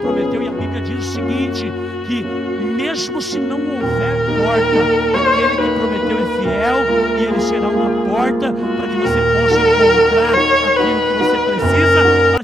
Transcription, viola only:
Already playing: G#4
0.59 F#4
3.31 F#4
3.81 A#4
5.14 C#5
5.58 B4
6.44 A#4
7.30 G#4
8.61 F#4
9.04 A#4
10.34 C#5
10.77 B4
11.61 A#4

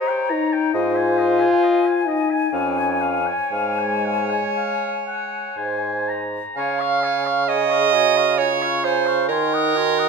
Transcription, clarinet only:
Already playing: C#5
0.74 C5
2.52 C#5
5.57 C5
6.57 F5
7.48 D#5
8.39 C#5
8.84 C5
9.29 A#4

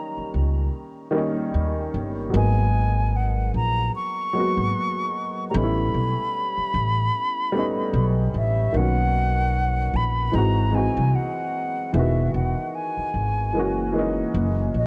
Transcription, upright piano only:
Already playing: D#3 G3 A#3 C#4 D#4
1.11 D#3 G3 A#3
1.16 C#4 D#4
2.30 F#3 G#3 A#3
2.35 B3 D#4
4.33 F#3 G#3 A#3
4.38 B3 F#4
5.51 G3 A3 B3
5.55 C#4 D#4
5.63 E4
7.52 G3 A3 B3
7.57 C#4 D#4
8.73 D#3 A#3 B3
8.77 C#4 F#4
10.32 E3 G#3 C4
10.36 D#4 F#4
10.71 E3 G#3 C4
10.75 D#4 F#4
11.93 E3 G#3 B3
11.97 D#3 F#4
13.53 E3 G#3 A#3
13.58 C#4 F#4
13.92 E3 G#3 A#3
13.97 C#4 D#4

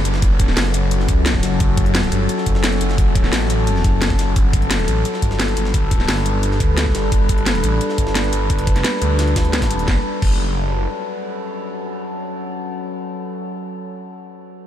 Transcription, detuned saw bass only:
0.05 F#1
0.57 F#1
1.09 C#2
1.43 F#1
1.60 F#1
1.78 F#1
2.12 G1
2.46 F#1
2.81 F#1
3.33 A1
3.84 F#1
4.19 F#1
4.36 G1
4.53 G1
4.88 A1
5.22 G1
5.57 G1
6.09 G1
6.60 D2
6.95 G1
7.12 G1
7.29 G1
7.64 A1
7.98 G1
8.33 G1
9.02 D2
9.88 F#1
10.22 F#1

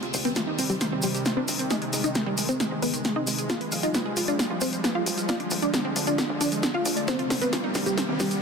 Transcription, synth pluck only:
Already playing: C4 C5
0.25 B3 B4
0.70 G3 G4
1.03 G3 G4
1.37 C4 C5
1.70 D#4 D#5
2.04 D#4 D#5
2.49 C4 C5
2.82 B3 B4
3.16 D#4 D#5
3.50 F4 F5
3.83 D#4 D#5
4.28 D4 D5
4.62 C4 C5
4.95 F4 F5
5.29 F4 F5
5.62 D4 D5
6.07 D4 D5
6.41 D4 D5
6.74 F4 F5
7.08 C4 C5
7.42 B3 B4
7.86 G3 G4
8.20 G3 G4

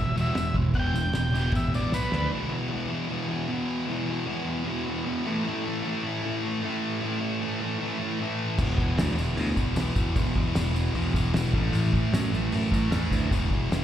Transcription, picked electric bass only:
Already playing: E1
0.16 E1
0.34 E1
0.54 E1
0.74 E1
0.94 E1
1.13 E1
1.33 E1
1.53 A1
1.92 B1
2.13 D2
8.58 E1
8.98 D2
9.18 E1
9.37 D2
9.56 E1
9.76 B1
9.96 E2
10.16 E1
10.36 E1
10.55 E1
10.95 B1
11.14 E1
11.35 E1
11.53 A1
11.72 A1
12.13 F#2
12.31 A1
12.53 F#2
12.72 A1
12.91 E2
13.11 D2
13.31 E1
13.51 E1
13.70 E1

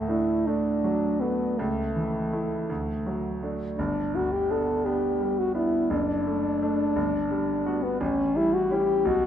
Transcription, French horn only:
Already playing: A3
0.09 E4
0.47 D4
1.21 B3
1.58 A3
3.78 D4
4.15 F#4
4.32 G4
4.51 A4
4.86 G4
5.39 F#4
5.55 E4
5.91 D4
7.83 B3
8.01 C#4
8.36 E4
8.54 F#4
8.72 G4
9.07 F#4

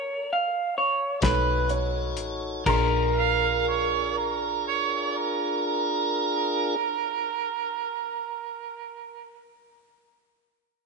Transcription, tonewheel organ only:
1.20 D#4 F#4 A4 C#5
2.65 D4 F4 G#4 A#4

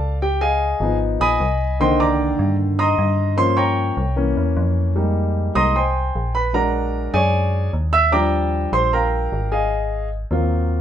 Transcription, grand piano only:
Already playing: A4 D5 F5 A5
0.22 G4 G5
0.41 G#4 D#5 F5 G#5
0.81 F3 B3 D#4
1.21 D#5 G#5 B5 D#6
1.80 D3 D#3 A#3 C5 D#5 G5 C6
2.00 D5 G5 A#5 D6
2.79 D#5 A#5 C6 D#6
3.36 F3 A#3 C#4 C5 C6
3.57 C#5 G5 A#5 C#6
4.16 E3 A#3 C#4
4.96 G3 G#3 A#3 D#4
5.55 G3 G#3 A#3 D#4 D#5 A#5 C6 D#6
5.76 C5 G5 G#5 C6
6.35 B4 B5
6.53 F#3 G#3 D4 A#4 D5 F#5 A#5
7.14 G#4 C#5 D5 G#5
7.93 E5 E6
8.12 F3 G3 D4 D5 G5 A#5 D6
8.73 C5 C6
8.93 A#4 F5 G5 A#5
9.52 G#4 D#5 F5 G#5
10.31 F#3 A#3 C4 F4

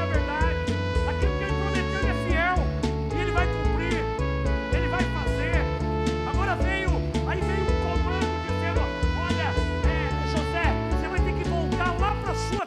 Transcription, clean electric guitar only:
Already playing: B4
0.14 C#5
0.42 B4
0.96 B4
1.23 B4
1.49 A4
2.03 B4
2.30 C#5
2.57 B4
2.83 A4
3.11 G#4
3.38 B4
3.65 A4
3.92 A4
4.19 B4
4.45 C#5
4.72 B4
5.26 B4
5.53 B4
5.79 A4
6.34 B4
6.60 C#5
6.88 B4
7.14 A4
7.41 G#4
7.68 B4
7.95 A4
8.22 A4
8.49 B4
8.76 C#5
9.03 B4
9.57 B4
9.84 B4
10.10 A4
10.64 E4
10.91 F#4
11.18 G#4
11.46 F#4
11.72 A4
12.00 B4
12.26 A4
12.53 A4

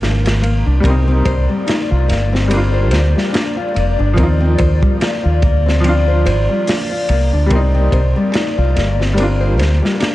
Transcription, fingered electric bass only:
Already playing: G#1
0.67 C2
0.84 C2
1.26 C2
1.92 C2
2.09 G1
2.93 D2
3.76 F1
4.00 G1
4.18 D#2
4.60 D#2
5.25 D#2
5.43 D2
6.26 G#1
7.09 C2
7.34 D2
7.51 C2
7.93 C2
8.58 C2
8.76 G1
9.60 D2

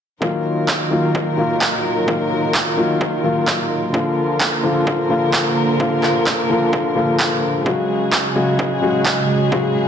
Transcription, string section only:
0.22 D#3 F#3 F4 A#4
3.94 D3 A#3 A#4
7.66 C#3 G#3 F#4 G#4

